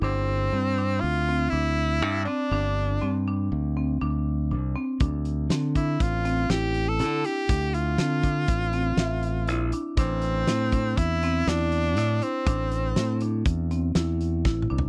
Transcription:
<<
  \new Staff \with { instrumentName = "Tenor saxophone" } { \time 5/4 \key d \minor \tempo 4 = 121 c'2 f'4 e'4. d'8~ | d'4. r2. r8 | r4. e'8 f'4 g'8. a'8. g'8~ | g'8 f'1 r8 |
c'2 e'4 d'4. c'8~ | c'4. r2. r8 | }
  \new Staff \with { instrumentName = "Marimba" } { \time 5/4 \key d \minor d'4 c'8 d'4 c'8 d'4 d'8 c'8 | d'4 c'8 d'4 c'8 d'4 d'8 c'8 | d'4 c'8 d'4 c'8 e'4 e'8 d'8 | d'4 c'8 d'4 c'8 e''4 e'8 d'8 |
d'4 c'8 d'4 c'8 e'4 e'8 d'8 | d'4 c'8 d'4 c'8 e'4 e'8 d'8 | }
  \new Staff \with { instrumentName = "Fingered electric bass" } { \clef bass \time 5/4 \key d \minor g,,4 g,4 d,4 d,4 g,8 r8 | g,,4 g,4 d,4 d,4 c,8 r8 | d,4 d4 a,,4 a,,4 d8 r8 | d,4 d4 a,,4 a,,4 bes,,8 r8 |
a,,4 a,4 e,4 e,4 a,8 r8 | a,,4 a,4 e,4 e,4 a,,8 c,8 | }
  \new DrumStaff \with { instrumentName = "Drums" } \drummode { \time 5/4 r4 r4 r4 r4 r4 | r4 r4 r4 r4 r4 | <hh bd>8 hh8 <hh sn>8 <hh bd>8 <hh bd>8 hh8 <hh sn>8 hh8 hh8 hh8 | <hh bd>8 hh8 <hh sn>8 <hh bd>8 <hh bd>8 hh8 <hh sn>8 hh8 hh8 hh8 |
<hh bd>8 hh8 <hh sn>8 <hh bd>8 <hh bd>8 hh8 <hh sn>8 hh8 hh8 hh8 | <hh bd>8 hh8 <hh sn>8 hh8 <hh bd>8 hh8 <hh sn>8 hh8 \tuplet 3/2 { <bd sn>8 toml8 tomfh8 } | }
>>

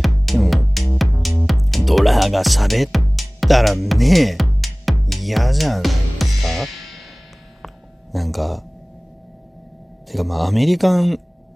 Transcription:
<<
  \new Staff \with { instrumentName = "Analog synth bass" } { \clef bass \time 4/4 \key c \major \tempo 4 = 124 r8 c,8 r8 c,8 r16 e,16 e,8 r8 c,8 | r1 | r1 | r1 |
r1 | }
  \new DrumStaff \with { instrumentName = "Drums" } \drummode { \time 4/4 bd8 hh8 bd8 hh8 bd8 hh8 bd8 hh8 | bd8 hh8 bd8 hh8 bd8 hh8 bd8 hh8 | bd8 hh8 bd8 hh8 bd8 hh8 bd8 hh8 | <bd sn>8. <cymc bd>16 r4 r4 r4 |
r4 r4 r4 r4 | }
>>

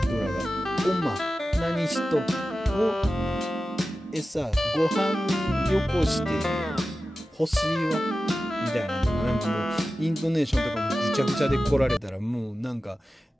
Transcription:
<<
  \new Staff \with { instrumentName = "Tenor saxophone" } { \time 4/4 \key f \lydian \tempo 4 = 80 d''16 c''16 a'16 g'16 a'16 g'16 e'16 d'16 e'16 d'16 c'16 a16 c'16 a16 g8 | f4 r4 d''16 c''16 a'16 g'16 f'16 e'16 d'16 c'16 | a16 g16 f8 r4 d''16 c''16 a'16 g'16 f'16 e'16 d'16 c'16 | gis16 gis16 e8 r4 d'16 e'16 d''16 gis'16 e'16 gis'16 r16 d''16 | }
  \new Staff \with { instrumentName = "Reed electric piano" } { \time 4/4 \key f \lydian <g b c' e'>4. r4 <g b c' e'>4 r8 | <g a c' ees'>4. r4 <g a c' ees'>4 r8 | <g a c' ees'>4. r4 <g a c' ees'>4 r8 | <gis b d' f'>4. r4 <gis b d' f'>4 r8 | }
  \new Staff \with { instrumentName = "Fingered electric bass" } { \clef bass \time 4/4 \key f \lydian g,,2 r2 | f,,8 r2 r8. c,16 c,16 f,,16 | ees,2 r2 | e,,8 r2 r8. b,,16 b,,16 gis,,16 | }
  \new DrumStaff \with { instrumentName = "Drums" } \drummode { \time 4/4 <hh bd>8 hh8 <hh sn tamb>8 hh8 <hh bd>8 hh8 <hh sn tamb>8 <hh bd>8 | <hh bd>8 hh8 <hh sn tamb>8 hh8 <hh bd>8 hh8 <hh sn tamb>8 hh8 | <hh bd>8 hh8 <hh sn tamb>8 hh8 <hh bd>8 hh8 <hh sn tamb>8 hh8 | <hh bd>8 hh8 <hh sn tamb>8 hh8 <hh bd>8 hh8 <hh sn tamb>8 hh8 | }
>>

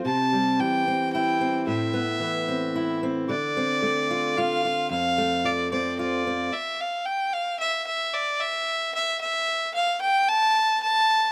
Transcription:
<<
  \new Staff \with { instrumentName = "Fiddle" } { \time 3/4 \key f \lydian \tempo 4 = 111 a''4 g''4 g''4 | e''2~ e''8 r8 | d''2 f''4 | f''4 d''8 d''8 d''4 |
e''8 f''8 g''8 f''8 e''8 e''8 | d''8 e''4 e''8 e''4 | f''8 g''8 a''4 a''4 | }
  \new Staff \with { instrumentName = "Steel-string acoustic guitar" } { \time 3/4 \key f \lydian << { r8 g4 c'8 e'8 c'8 | r8 b4 c'8 e'8 c'8 | r8 c'4 f'8 f'8 f'8 | r8 a4 c'8 f'8 c'8 |
r2. | r2. | r2. | } \\ { c4 e2 | a,4 e2 | d4 a2 | f,4 f2 |
r2. | r2. | r2. | } >> }
>>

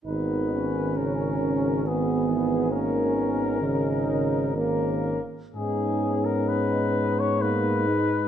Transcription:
<<
  \new Staff \with { instrumentName = "Cornet" } { \time 3/4 \key gis \minor \tempo 4 = 65 b'4 ais'4 gis'4 | ais'2 ais'8 r8 | gis'8. ais'16 b'8. cis''16 b'4 | }
  \new Staff \with { instrumentName = "French horn section" } { \time 3/4 \key gis \minor dis'8 cis'4. b4 | cis'4 dis'4 ais8 r8 | dis'2. | }
  \new Staff \with { instrumentName = "Euphonium" } { \time 3/4 \key gis \minor b4 cis'4 b4 | ais8 b8 cis'4 cis'8 r8 | cis'2 b8 dis'8 | }
  \new Staff \with { instrumentName = "Trombone" } { \clef bass \time 3/4 \key gis \minor dis4 cis8 cis8 dis8 e8 | dis4 cis8 cis8 dis8 r8 | b2 ais8 gis8 | }
  \new Staff \with { instrumentName = "Tuba" } { \clef bass \time 3/4 \key gis \minor gis,,2.~ | gis,,2~ gis,,8 r8 | gis,2. | }
>>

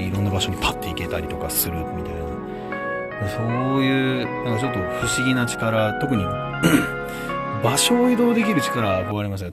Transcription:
<<
  \new Staff \with { instrumentName = "Pedal steel guitar" } { \time 4/4 \key gis \dorian \tempo 4 = 79 r2. r8 cis''8 | dis''8 cis''4 b'8 dis''8 eis''4 fis''8 | dis''8 eis''4 cis''8 b'4 cis''8 dis''8 | }
  \new Staff \with { instrumentName = "Clean electric guitar" } { \time 4/4 \key gis \dorian b,16 dis'16 gis16 dis'16 gis16 dis'16 gis16 dis'16 b,16 dis'16 gis16 dis'16 gis16 dis'16 gis16 dis'16 | <b, gis'>8 dis'8 b8 dis'8 gis'8 dis'8 gis'8 b8 | <cis gis'>8 eis'8 b8 eis'8 gis'8 dis'16 eis'16 gis'8 b8 | }
  \new Staff \with { instrumentName = "Analog synth pad" } { \clef bass \time 4/4 \key gis \dorian << { <dis fis fis'>1 | <dis fis fis'>1 | <cis eis eis'>1 | } \\ { <gis b>1 | <gis b>1~ | <gis b>1 | } >> }
>>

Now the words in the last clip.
いろんな場所にパッて行けたりとかするみたいな。そういう、なんかちょっと不思議な力、特に場所を移動できる力は憧れますよ。